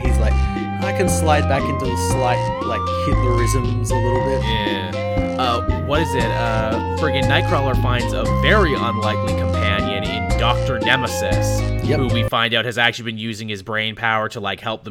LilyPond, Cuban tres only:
\new Staff \with { instrumentName = "Cuban tres" } { \time 4/4 \key bes \major \tempo 4 = 117 c''8 g'4 c'4 ees'4 bes'8 | c'4 bes'8 c''4 ges'4 c''8~ | c''8 g'4 c'4 ees'4 bes'8 | c'4 bes'8 c''4 ges'4 c''8~ |
c''8 g'4 c'4 ees'4 bes'8 | c'4 bes'8 c''4 ges'4 c''8 | }